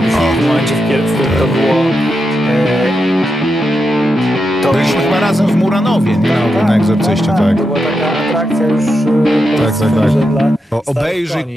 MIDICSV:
0, 0, Header, 1, 2, 480
1, 0, Start_track
1, 0, Tempo, 377121
1, 741, Time_signature, 4, 2, 24, 8
1, 13447, End_track
2, 0, Start_track
2, 0, Title_t, "Overdriven electric guitar"
2, 0, Program_c, 0, 29
2, 10, Note_on_c, 0, 45, 94
2, 20, Note_on_c, 0, 52, 89
2, 35, Note_on_c, 0, 57, 98
2, 216, Note_off_c, 0, 52, 0
2, 226, Note_off_c, 0, 45, 0
2, 231, Note_on_c, 0, 52, 83
2, 245, Note_off_c, 0, 57, 0
2, 248, Note_on_c, 0, 59, 93
2, 250, Note_on_c, 0, 64, 103
2, 479, Note_off_c, 0, 52, 0
2, 485, Note_on_c, 0, 50, 84
2, 487, Note_off_c, 0, 59, 0
2, 488, Note_off_c, 0, 64, 0
2, 493, Note_on_c, 0, 57, 94
2, 506, Note_on_c, 0, 62, 111
2, 720, Note_off_c, 0, 50, 0
2, 725, Note_on_c, 0, 45, 94
2, 730, Note_off_c, 0, 57, 0
2, 736, Note_off_c, 0, 62, 0
2, 737, Note_on_c, 0, 52, 92
2, 744, Note_on_c, 0, 57, 102
2, 1443, Note_off_c, 0, 45, 0
2, 1449, Note_off_c, 0, 52, 0
2, 1453, Note_off_c, 0, 57, 0
2, 1454, Note_on_c, 0, 43, 92
2, 1469, Note_on_c, 0, 50, 94
2, 1478, Note_on_c, 0, 55, 101
2, 1928, Note_off_c, 0, 43, 0
2, 1935, Note_off_c, 0, 50, 0
2, 1940, Note_off_c, 0, 55, 0
2, 1947, Note_on_c, 0, 45, 90
2, 1958, Note_on_c, 0, 52, 96
2, 1964, Note_on_c, 0, 57, 102
2, 2162, Note_off_c, 0, 52, 0
2, 2173, Note_off_c, 0, 45, 0
2, 2178, Note_on_c, 0, 52, 91
2, 2183, Note_off_c, 0, 57, 0
2, 2194, Note_on_c, 0, 59, 105
2, 2197, Note_on_c, 0, 64, 104
2, 2409, Note_off_c, 0, 52, 0
2, 2417, Note_on_c, 0, 50, 91
2, 2418, Note_off_c, 0, 59, 0
2, 2419, Note_off_c, 0, 64, 0
2, 2433, Note_on_c, 0, 57, 103
2, 2446, Note_on_c, 0, 62, 95
2, 2640, Note_off_c, 0, 50, 0
2, 2656, Note_on_c, 0, 50, 85
2, 2657, Note_off_c, 0, 57, 0
2, 2663, Note_off_c, 0, 62, 0
2, 2676, Note_on_c, 0, 57, 97
2, 2684, Note_on_c, 0, 62, 115
2, 3367, Note_off_c, 0, 50, 0
2, 3375, Note_off_c, 0, 57, 0
2, 3380, Note_on_c, 0, 47, 92
2, 3380, Note_on_c, 0, 54, 101
2, 3381, Note_off_c, 0, 62, 0
2, 3397, Note_on_c, 0, 59, 109
2, 3595, Note_off_c, 0, 54, 0
2, 3605, Note_off_c, 0, 47, 0
2, 3610, Note_on_c, 0, 54, 100
2, 3618, Note_off_c, 0, 59, 0
2, 3621, Note_on_c, 0, 61, 105
2, 3635, Note_on_c, 0, 66, 112
2, 4084, Note_off_c, 0, 54, 0
2, 4090, Note_off_c, 0, 61, 0
2, 4097, Note_off_c, 0, 66, 0
2, 4112, Note_on_c, 0, 50, 100
2, 4121, Note_on_c, 0, 57, 95
2, 4130, Note_on_c, 0, 62, 109
2, 4335, Note_off_c, 0, 50, 0
2, 4340, Note_off_c, 0, 57, 0
2, 4344, Note_off_c, 0, 62, 0
2, 4351, Note_on_c, 0, 52, 94
2, 4363, Note_on_c, 0, 59, 97
2, 4374, Note_on_c, 0, 64, 98
2, 4575, Note_off_c, 0, 52, 0
2, 4581, Note_off_c, 0, 59, 0
2, 4586, Note_off_c, 0, 64, 0
2, 4591, Note_on_c, 0, 50, 94
2, 4602, Note_on_c, 0, 57, 106
2, 4614, Note_on_c, 0, 62, 113
2, 5295, Note_off_c, 0, 50, 0
2, 5300, Note_off_c, 0, 57, 0
2, 5302, Note_on_c, 0, 47, 94
2, 5306, Note_off_c, 0, 62, 0
2, 5314, Note_on_c, 0, 54, 99
2, 5332, Note_on_c, 0, 59, 108
2, 5526, Note_off_c, 0, 54, 0
2, 5530, Note_off_c, 0, 47, 0
2, 5541, Note_on_c, 0, 54, 95
2, 5545, Note_off_c, 0, 59, 0
2, 5555, Note_on_c, 0, 66, 103
2, 5557, Note_on_c, 0, 61, 101
2, 6006, Note_off_c, 0, 54, 0
2, 6011, Note_on_c, 0, 50, 84
2, 6013, Note_off_c, 0, 61, 0
2, 6017, Note_off_c, 0, 66, 0
2, 6018, Note_on_c, 0, 57, 95
2, 6026, Note_on_c, 0, 62, 101
2, 6245, Note_off_c, 0, 50, 0
2, 6246, Note_off_c, 0, 57, 0
2, 6251, Note_on_c, 0, 52, 85
2, 6251, Note_on_c, 0, 59, 91
2, 6253, Note_off_c, 0, 62, 0
2, 6267, Note_on_c, 0, 64, 99
2, 6476, Note_off_c, 0, 52, 0
2, 6485, Note_off_c, 0, 59, 0
2, 6491, Note_on_c, 0, 52, 91
2, 6493, Note_off_c, 0, 64, 0
2, 6503, Note_on_c, 0, 56, 89
2, 6514, Note_on_c, 0, 59, 99
2, 6719, Note_off_c, 0, 52, 0
2, 6725, Note_off_c, 0, 56, 0
2, 6730, Note_off_c, 0, 59, 0
2, 6741, Note_on_c, 0, 56, 80
2, 6743, Note_on_c, 0, 52, 73
2, 6954, Note_off_c, 0, 56, 0
2, 6955, Note_off_c, 0, 52, 0
2, 6982, Note_on_c, 0, 52, 77
2, 6986, Note_on_c, 0, 56, 87
2, 7195, Note_off_c, 0, 52, 0
2, 7197, Note_off_c, 0, 56, 0
2, 7222, Note_on_c, 0, 52, 67
2, 7226, Note_on_c, 0, 56, 77
2, 7435, Note_off_c, 0, 52, 0
2, 7437, Note_off_c, 0, 56, 0
2, 7468, Note_on_c, 0, 52, 72
2, 7478, Note_on_c, 0, 56, 80
2, 7679, Note_off_c, 0, 52, 0
2, 7683, Note_off_c, 0, 56, 0
2, 7719, Note_on_c, 0, 52, 67
2, 7722, Note_on_c, 0, 56, 74
2, 7924, Note_off_c, 0, 52, 0
2, 7926, Note_off_c, 0, 56, 0
2, 7945, Note_on_c, 0, 52, 82
2, 7954, Note_on_c, 0, 56, 93
2, 7961, Note_on_c, 0, 59, 105
2, 8158, Note_off_c, 0, 52, 0
2, 8168, Note_off_c, 0, 56, 0
2, 8173, Note_on_c, 0, 52, 85
2, 8175, Note_off_c, 0, 59, 0
2, 8183, Note_on_c, 0, 56, 102
2, 8191, Note_on_c, 0, 59, 109
2, 8402, Note_off_c, 0, 52, 0
2, 8406, Note_off_c, 0, 56, 0
2, 8410, Note_off_c, 0, 59, 0
2, 8415, Note_on_c, 0, 52, 69
2, 8420, Note_on_c, 0, 56, 80
2, 8633, Note_off_c, 0, 52, 0
2, 8636, Note_off_c, 0, 56, 0
2, 8655, Note_on_c, 0, 52, 71
2, 8664, Note_on_c, 0, 56, 76
2, 8873, Note_off_c, 0, 52, 0
2, 8878, Note_off_c, 0, 56, 0
2, 8913, Note_on_c, 0, 56, 83
2, 8914, Note_on_c, 0, 52, 78
2, 9123, Note_off_c, 0, 52, 0
2, 9123, Note_off_c, 0, 56, 0
2, 9155, Note_on_c, 0, 56, 85
2, 9158, Note_on_c, 0, 52, 71
2, 9364, Note_off_c, 0, 56, 0
2, 9365, Note_off_c, 0, 52, 0
2, 9394, Note_on_c, 0, 56, 81
2, 9398, Note_on_c, 0, 52, 74
2, 9604, Note_off_c, 0, 56, 0
2, 9606, Note_off_c, 0, 52, 0
2, 9635, Note_on_c, 0, 52, 63
2, 9644, Note_on_c, 0, 56, 75
2, 9844, Note_off_c, 0, 52, 0
2, 9849, Note_off_c, 0, 56, 0
2, 9869, Note_on_c, 0, 52, 90
2, 9870, Note_on_c, 0, 56, 91
2, 9889, Note_on_c, 0, 59, 99
2, 10083, Note_off_c, 0, 52, 0
2, 10092, Note_off_c, 0, 56, 0
2, 10098, Note_on_c, 0, 52, 92
2, 10101, Note_off_c, 0, 59, 0
2, 10114, Note_on_c, 0, 56, 101
2, 10123, Note_on_c, 0, 59, 106
2, 10326, Note_off_c, 0, 52, 0
2, 10334, Note_off_c, 0, 56, 0
2, 10338, Note_off_c, 0, 59, 0
2, 10347, Note_on_c, 0, 50, 84
2, 10357, Note_on_c, 0, 57, 91
2, 10367, Note_on_c, 0, 62, 108
2, 10568, Note_off_c, 0, 50, 0
2, 10572, Note_off_c, 0, 57, 0
2, 10580, Note_off_c, 0, 62, 0
2, 10583, Note_on_c, 0, 50, 72
2, 10588, Note_on_c, 0, 57, 82
2, 10799, Note_off_c, 0, 50, 0
2, 10801, Note_off_c, 0, 57, 0
2, 10825, Note_on_c, 0, 50, 74
2, 10836, Note_on_c, 0, 57, 84
2, 11040, Note_off_c, 0, 50, 0
2, 11045, Note_off_c, 0, 57, 0
2, 11065, Note_on_c, 0, 50, 75
2, 11065, Note_on_c, 0, 57, 79
2, 11280, Note_off_c, 0, 50, 0
2, 11280, Note_off_c, 0, 57, 0
2, 11298, Note_on_c, 0, 50, 74
2, 11303, Note_on_c, 0, 57, 91
2, 11517, Note_off_c, 0, 50, 0
2, 11520, Note_off_c, 0, 57, 0
2, 11549, Note_on_c, 0, 50, 72
2, 11553, Note_on_c, 0, 57, 70
2, 11763, Note_off_c, 0, 50, 0
2, 11765, Note_off_c, 0, 57, 0
2, 11777, Note_on_c, 0, 50, 91
2, 11791, Note_on_c, 0, 57, 95
2, 11794, Note_on_c, 0, 62, 101
2, 12007, Note_off_c, 0, 50, 0
2, 12013, Note_off_c, 0, 57, 0
2, 12015, Note_off_c, 0, 62, 0
2, 12030, Note_on_c, 0, 50, 84
2, 12042, Note_on_c, 0, 57, 93
2, 12046, Note_on_c, 0, 62, 96
2, 12253, Note_off_c, 0, 50, 0
2, 12254, Note_off_c, 0, 57, 0
2, 12261, Note_off_c, 0, 62, 0
2, 12268, Note_on_c, 0, 50, 71
2, 12269, Note_on_c, 0, 57, 79
2, 12482, Note_off_c, 0, 50, 0
2, 12483, Note_off_c, 0, 57, 0
2, 12501, Note_on_c, 0, 50, 68
2, 12514, Note_on_c, 0, 57, 75
2, 12719, Note_off_c, 0, 50, 0
2, 12725, Note_off_c, 0, 57, 0
2, 12763, Note_on_c, 0, 50, 78
2, 12766, Note_on_c, 0, 57, 86
2, 12970, Note_off_c, 0, 50, 0
2, 12971, Note_off_c, 0, 57, 0
2, 13000, Note_on_c, 0, 50, 73
2, 13008, Note_on_c, 0, 57, 78
2, 13209, Note_off_c, 0, 50, 0
2, 13213, Note_off_c, 0, 57, 0
2, 13235, Note_on_c, 0, 50, 73
2, 13242, Note_on_c, 0, 57, 78
2, 13446, Note_off_c, 0, 50, 0
2, 13447, Note_off_c, 0, 57, 0
2, 13447, End_track
0, 0, End_of_file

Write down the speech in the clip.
Już O, w momencie, w, w którym tak. to było... e, To Byliśmy był- chyba razem w Muranowie, nie na, na Egzorcyście, tak. To była taka atrakcja już e, Tak, tak, tak. że dla O, obejrzyj koni.